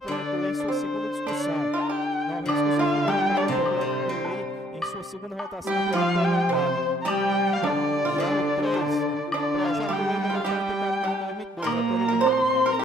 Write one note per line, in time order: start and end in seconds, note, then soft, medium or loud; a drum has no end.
0.00 0.13 C5 medium
0.08 1.27 D3 soft
0.08 0.58 D4 medium
0.08 0.54 D5 medium
0.57 0.68 D4 soft
0.57 0.73 D5 medium
0.68 1.23 C4 medium
0.68 1.32 C5 medium
1.27 2.44 D3 soft
1.27 1.69 D4 medium
1.31 1.82 D5 medium
1.74 1.87 F4 medium
1.81 1.93 A#5 medium
1.89 2.31 G4 medium
1.89 2.35 G5 medium
2.46 4.21 D3 soft
2.46 3.08 D3 medium
2.46 2.78 D4 medium
2.46 2.76 D4 medium
2.46 high woodblock medium
2.52 2.82 D5 medium
2.76 3.09 F4 medium
2.76 3.05 F4 medium
2.81 3.11 F5 medium
3.07 3.51 G3 medium
3.07 3.33 G4 medium
3.07 3.34 G4 medium
3.07 3.39 G5 medium
3.07 high woodblock soft
3.07 low woodblock soft
3.34 3.48 D4 medium
3.34 3.50 D4 medium
3.34 3.55 D5 medium
3.48 5.22 C3 medium
3.48 4.51 C3 medium
3.48 4.48 C4 medium
3.48 4.48 C5 medium
3.53 4.53 C5 medium
3.66 high woodblock soft
3.81 4.95 G3 soft
4.09 5.23 C4 soft
4.25 low woodblock soft
4.82 high woodblock medium
5.39 high woodblock soft
5.39 low woodblock soft
5.64 5.96 G3 medium
5.64 5.95 G4 medium
5.64 5.93 G4 medium
5.70 5.94 G5 medium
5.92 7.62 F3 medium
5.92 6.51 F3 medium
5.92 6.24 F4 medium
5.92 6.46 F4 medium
5.92 high woodblock soft
5.97 6.26 F5 medium
6.22 6.53 G4 medium
6.22 6.52 G5 medium
6.49 6.90 C3 medium
6.49 6.89 C4 medium
6.49 6.93 C5 medium
6.49 low woodblock soft
6.54 6.91 C5 medium
7.02 8.75 G3 medium
7.02 7.58 G4 medium
7.02 7.12 A#5 medium
7.06 7.65 G3 medium
7.06 7.65 G4 medium
7.06 7.55 G5 loud
7.06 high woodblock medium
7.53 7.68 F5 medium
7.63 8.18 D3 medium
7.63 8.03 D4 medium
7.63 8.12 D4 medium
7.63 8.21 D5 medium
7.63 high woodblock soft
7.63 low woodblock soft
8.05 8.18 F4 medium
8.12 8.21 F4 soft
8.18 8.71 D3 medium
8.18 9.90 D3 soft
8.18 8.71 D4 medium
8.18 8.25 F4 medium
8.18 high woodblock soft
8.23 8.60 D4 medium
8.23 8.67 D5 medium
8.61 8.78 C5 medium
8.65 8.82 C5 medium
8.74 9.15 D3 medium
8.74 9.14 D4 medium
8.74 9.18 D4 medium
8.74 low woodblock soft
8.80 9.20 D5 medium
9.26 9.34 F4 medium
9.32 9.90 D3 medium
9.32 9.43 C#4 medium
9.32 9.87 D4 medium
9.32 high woodblock medium
9.36 9.66 D5 medium
9.43 9.90 D4 medium
9.65 9.94 F5 medium
9.88 10.45 G3 medium
9.88 10.29 G4 medium
9.88 10.44 G4 medium
9.88 high woodblock soft
9.92 10.20 G5 medium
10.22 10.36 G5 medium
10.30 10.44 F4 medium
10.35 10.50 F5 medium
10.44 11.32 G3 medium
10.44 12.25 G3 soft
10.44 11.02 G4 medium
10.49 11.34 G4 medium
10.49 11.38 G5 medium
10.49 high woodblock soft
11.04 11.33 G4 medium
11.04 low woodblock soft
11.59 12.06 A#4 medium
11.59 11.68 C6 medium
11.64 12.84 A#2 medium
11.64 12.25 A#3 medium
11.64 11.74 A#4 medium
11.64 12.29 A#5 medium
11.64 high woodblock medium
11.73 11.82 C5 medium
11.81 11.89 A#4 medium
11.88 11.98 C5 medium
11.97 12.25 A#4 medium
12.08 12.20 A#4 medium
12.21 12.84 C4 medium
12.21 12.64 C5 medium
12.21 12.30 D5 medium
12.26 12.83 C5 medium
12.26 12.73 C6 medium
12.26 high woodblock soft
12.26 low woodblock soft
12.66 12.79 A#4 medium
12.72 12.84 A#5 medium
12.79 12.84 G4 medium